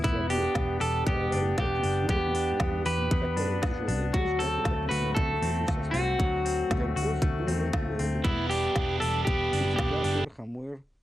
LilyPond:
<<
  \new Staff \with { instrumentName = "Clean electric guitar" } { \time 4/4 \key e \minor \tempo 4 = 117 e'8 g'4 a'8 g'4 g'4 | g'4. b'2 r8 | fis'8 a'4 b'8 a'4. fis'8~ | fis'2.~ fis'8 r8 |
e'8 g'4 a'8 g'4 g'4 | }
  \new Staff \with { instrumentName = "Clean electric guitar" } { \time 4/4 \key e \minor b8 d'8 b8 g'8 b8 d'8 b8 d'8 | b8 d'8 b8 g'8 b8 d'8 b8 d'8 | fis8 c'8 a8 fis'8 a8 c'8 a8 c'8 | fis8 c'8 a8 fis'8 a8 c'8 a8 c'8 |
b8 d'8 b8 g'8 b8 d'8 b8 d'8 | }
  \new Staff \with { instrumentName = "Overdriven electric guitar" } { \clef bass \time 4/4 \key e \minor r1 | r1 | r1 | r1 |
<e, b, e g d' e'>8 <e g d' e'>8 <e g d' e'>8 <e g d' e'>8 <e, b, e g d' e'>8 <e g d' e'>8 <e g d' e'>8 <e g d' e'>8 | }
  \new Staff \with { instrumentName = "Picked electric bass" } { \clef bass \time 4/4 \key e \minor e,,4 e,,8 e,,8 e,,8 fis,,8 e,,8 fis,,8 | e,4 e,8 e,8 e,8 fis,8 e,8 c,8 | d,4 d,8 d,8 d,8 e,8 d,8 c,8 | d,4 d,8 d,8 d,8 e,8 d,8 d,8 |
e,,4 e,,8 e,,8 e,,8 fis,,8 e,,8 fis,,8 | }
  \new DrumStaff \with { instrumentName = "Drums" } \drummode { \time 4/4 <hh bd>8 hho8 <hh bd sn>8 hho8 <hh bd>8 hho8 <hh bd sn>8 hho8 | <hh bd>8 hho8 <hh bd sn>8 hho8 <hh bd>8 hho8 <hh bd sn>8 hho8 | <hh bd>8 hho8 <hh bd sn>8 hho8 <hh bd>8 hho8 <hh bd sn>8 hho8 | <hh bd>8 hho8 <hh bd sn>8 hho8 <hh bd>8 hho8 <hh bd sn>8 hho8 |
<hh bd>8 hho8 <hh bd sn>8 hho8 <hh bd>8 hho8 <hh bd sn>8 hho8 | }
>>